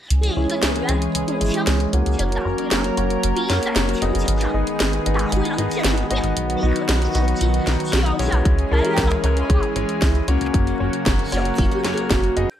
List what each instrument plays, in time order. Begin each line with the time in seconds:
0.10 analog synth bass C#2, analog synth pad E3 G#3 C#4 G#4, closed hi-hat
0.23 closed hi-hat
0.37 analog synth bass C#2, grand piano G#3 C#4 E4 C#5
0.50 closed hi-hat
0.63 analog synth bass C#2, snare, closed hi-hat
0.76 closed hi-hat
0.89 analog synth bass C#2, grand piano G#3 C#4 E4 C#5, closed hi-hat
1.02 closed hi-hat
1.15 analog synth bass C#2, closed hi-hat
1.28 closed hi-hat
1.41 analog synth bass G#1, grand piano G#3 C#4 E4 C#5, closed hi-hat
1.54 closed hi-hat
1.67 analog synth bass C#2, snare, closed hi-hat
1.80 closed hi-hat
1.93 analog synth bass C#2, grand piano A#3 C#4 F#4 C#5, closed hi-hat
2.06 analog synth bass C#2, closed hi-hat
2.19 analog synth bass F#1, analog synth pad F#3 A#3 C#4 A#4, closed hi-hat
2.32 closed hi-hat
2.45 analog synth bass F#1, grand piano A#3 C#4 F#4 C#5
2.58 closed hi-hat
2.71 analog synth bass F#1, snare, closed hi-hat
2.84 closed hi-hat
2.97 analog synth bass F#1, grand piano A#3 C#4 F#4 C#5, closed hi-hat
3.10 closed hi-hat
3.23 analog synth bass F#1, closed hi-hat
3.37 closed hi-hat
3.50 analog synth bass F#2, grand piano A#3 C#4 F#4 C#5, snare, closed hi-hat
3.63 closed hi-hat
3.76 analog synth bass F#1, snare, closed hi-hat
3.89 closed hi-hat
4.02 analog synth bass F#1, grand piano B3 D#4 G#4 D#5, closed hi-hat
4.15 analog synth bass F#1, closed hi-hat
4.28 analog synth bass G#1, analog synth pad D#3 G#3 B3 G#4, closed hi-hat
4.41 closed hi-hat
4.54 analog synth bass G#1, grand piano B3 D#4 G#4 D#5
4.67 closed hi-hat
4.80 analog synth bass G#1, snare, closed hi-hat
4.93 closed hi-hat
5.06 analog synth bass G#1, grand piano B3 D#4 G#4 D#5, closed hi-hat
5.19 closed hi-hat
5.32 analog synth bass G#1, closed hi-hat
5.45 closed hi-hat
5.58 analog synth bass G#2, grand piano B3 D#4 G#4 D#5, closed hi-hat
5.71 closed hi-hat
5.84 analog synth bass G#1, snare, closed hi-hat
5.98 closed hi-hat
6.11 analog synth bass G#1, grand piano B3 D#4 F#4 D#5, closed hi-hat
6.24 analog synth bass G#1, closed hi-hat
6.37 analog synth bass B1, analog synth pad D#3 F#3 F#4, closed hi-hat
6.50 closed hi-hat
6.63 analog synth bass B1, grand piano B3 D#4 F#4 D#5
6.76 closed hi-hat
6.89 analog synth bass B1, snare, closed hi-hat
7.02 closed hi-hat
7.15 analog synth bass B1, grand piano B3 D#4 F#4 D#5, closed hi-hat
7.28 closed hi-hat
7.41 analog synth bass B1, closed hi-hat
7.54 closed hi-hat
7.67 analog synth bass B1, grand piano B3 D#4 F#4 F#5, snare, closed hi-hat
7.80 closed hi-hat
7.93 analog synth bass B1, snare, closed hi-hat
8.06 closed hi-hat
8.19 analog synth bass B1, grand piano G#3 C#4 E4 C#5, closed hi-hat
8.32 analog synth bass B1, closed hi-hat
8.45 analog synth bass C#2, analog synth pad E3 G#3 C#4 G#4, kick, closed hi-hat
8.59 closed hi-hat
8.71 analog synth bass C#2, grand piano G#3 C#4 E4 C#5, analog polysynth A#4
8.85 closed hi-hat
8.98 analog synth bass C#2, kick, snare, closed hi-hat
9.11 closed hi-hat
9.24 analog synth bass C#2, grand piano G#3 C#4 E4 C#5, closed hi-hat
9.37 closed hi-hat
9.50 analog synth bass C#2, analog polysynth G#4, kick, closed hi-hat
9.63 closed hi-hat
9.76 analog synth bass G#1, grand piano G#3 C#4 E4 C#5, closed hi-hat
9.89 closed hi-hat
10.02 analog synth bass C#2, analog polysynth E4, kick, snare, closed hi-hat
10.15 closed hi-hat
10.28 analog synth bass C#2, grand piano A#3 C#4 F#4 C#5, analog polysynth C#4, closed hi-hat
10.41 analog synth bass C#2, closed hi-hat
10.54 analog synth bass F#1, analog synth pad C#3 F#3 A#3 F#4, kick, closed hi-hat
10.67 closed hi-hat
10.80 analog synth bass F#1, grand piano A#3 C#4 F#4 C#5
10.93 closed hi-hat
11.06 analog synth bass F#1, kick, snare, closed hi-hat
11.19 closed hi-hat
11.32 analog synth bass F#1, grand piano A#3 C#4 F#4 C#5, closed hi-hat
11.45 closed hi-hat
11.58 analog synth bass F#1, kick, closed hi-hat
11.72 closed hi-hat
11.85 analog synth bass F#2, grand piano A#3 C#4 F#4 C#5, snare, closed hi-hat
11.98 closed hi-hat
12.11 analog synth bass F#1, analog polysynth F#4, kick, snare, closed hi-hat
12.24 closed hi-hat
12.37 analog synth bass F#1, grand piano B3 D#4 G#4 D#5, closed hi-hat